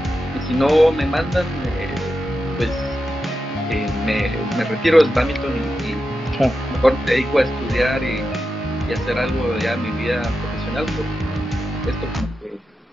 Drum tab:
HH |o---o---o---o---|o---o---o---o---|o---o---o---o---|o---o---o---o---|
CP |----------------|----------------|----------------|----------------|
SD |---oo-------o---|---oo-------o---|---oo-------o---|---oo-------o---|
BD |o-----ooo-o-----|o------oo-o-----|o------oo-o-----|o------oo-o-----|

HH |o---o---o-------|
CP |------------x---|
SD |----o-----------|
BD |o-----ooo-o-o---|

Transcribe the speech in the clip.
Y si no me mandan, pues me, me, retiro del badminton y, y mejor me dedico a estudiar y, y hacer algo ya en mi vida profesional, porque esto como que